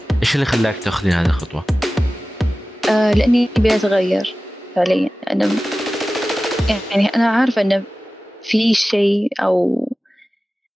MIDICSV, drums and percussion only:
0, 0, Header, 1, 2, 480
1, 0, Start_track
1, 0, Tempo, 576923
1, 1641, Time_signature, 4, 2, 24, 8
1, 7602, End_track
2, 0, Start_track
2, 0, Title_t, "Drums"
2, 82, Note_on_c, 9, 36, 92
2, 165, Note_off_c, 9, 36, 0
2, 204, Note_on_c, 9, 42, 72
2, 287, Note_off_c, 9, 42, 0
2, 440, Note_on_c, 9, 42, 55
2, 442, Note_on_c, 9, 38, 117
2, 449, Note_on_c, 9, 26, 90
2, 523, Note_off_c, 9, 42, 0
2, 525, Note_off_c, 9, 38, 0
2, 532, Note_off_c, 9, 26, 0
2, 679, Note_on_c, 9, 42, 67
2, 762, Note_off_c, 9, 42, 0
2, 923, Note_on_c, 9, 42, 51
2, 1006, Note_off_c, 9, 42, 0
2, 1042, Note_on_c, 9, 36, 92
2, 1125, Note_off_c, 9, 36, 0
2, 1161, Note_on_c, 9, 42, 78
2, 1245, Note_off_c, 9, 42, 0
2, 1402, Note_on_c, 9, 42, 55
2, 1403, Note_on_c, 9, 36, 91
2, 1485, Note_off_c, 9, 42, 0
2, 1486, Note_off_c, 9, 36, 0
2, 1521, Note_on_c, 9, 38, 107
2, 1528, Note_on_c, 9, 26, 85
2, 1604, Note_off_c, 9, 38, 0
2, 1611, Note_off_c, 9, 26, 0
2, 1641, Note_on_c, 9, 36, 121
2, 1725, Note_off_c, 9, 36, 0
2, 2002, Note_on_c, 9, 36, 91
2, 2085, Note_off_c, 9, 36, 0
2, 2363, Note_on_c, 9, 38, 113
2, 2370, Note_on_c, 9, 26, 93
2, 2446, Note_off_c, 9, 38, 0
2, 2453, Note_off_c, 9, 26, 0
2, 2602, Note_on_c, 9, 36, 98
2, 2685, Note_off_c, 9, 36, 0
2, 2962, Note_on_c, 9, 36, 89
2, 3045, Note_off_c, 9, 36, 0
2, 3081, Note_on_c, 9, 38, 115
2, 3088, Note_on_c, 9, 26, 96
2, 3165, Note_off_c, 9, 38, 0
2, 3171, Note_off_c, 9, 26, 0
2, 4042, Note_on_c, 9, 37, 61
2, 4125, Note_off_c, 9, 37, 0
2, 4521, Note_on_c, 9, 38, 56
2, 4582, Note_off_c, 9, 38, 0
2, 4582, Note_on_c, 9, 38, 49
2, 4641, Note_off_c, 9, 38, 0
2, 4641, Note_on_c, 9, 38, 54
2, 4702, Note_off_c, 9, 38, 0
2, 4702, Note_on_c, 9, 38, 52
2, 4762, Note_off_c, 9, 38, 0
2, 4762, Note_on_c, 9, 38, 66
2, 4822, Note_off_c, 9, 38, 0
2, 4822, Note_on_c, 9, 38, 58
2, 4881, Note_off_c, 9, 38, 0
2, 4881, Note_on_c, 9, 38, 68
2, 4941, Note_off_c, 9, 38, 0
2, 4941, Note_on_c, 9, 38, 62
2, 5001, Note_off_c, 9, 38, 0
2, 5001, Note_on_c, 9, 38, 77
2, 5061, Note_off_c, 9, 38, 0
2, 5061, Note_on_c, 9, 38, 66
2, 5121, Note_off_c, 9, 38, 0
2, 5121, Note_on_c, 9, 38, 83
2, 5181, Note_off_c, 9, 38, 0
2, 5181, Note_on_c, 9, 38, 76
2, 5241, Note_off_c, 9, 38, 0
2, 5241, Note_on_c, 9, 38, 94
2, 5302, Note_off_c, 9, 38, 0
2, 5302, Note_on_c, 9, 38, 81
2, 5361, Note_off_c, 9, 38, 0
2, 5361, Note_on_c, 9, 38, 96
2, 5421, Note_off_c, 9, 38, 0
2, 5421, Note_on_c, 9, 38, 85
2, 5481, Note_on_c, 9, 36, 99
2, 5481, Note_on_c, 9, 49, 83
2, 5505, Note_off_c, 9, 38, 0
2, 5564, Note_off_c, 9, 36, 0
2, 5564, Note_off_c, 9, 49, 0
2, 7602, End_track
0, 0, End_of_file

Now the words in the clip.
إيش اللي خلاك تأخذين هذه الخطوة؟ آه لأني أبي أتغير فعليا. أنا يعني أنا عارفة أن في شيء أو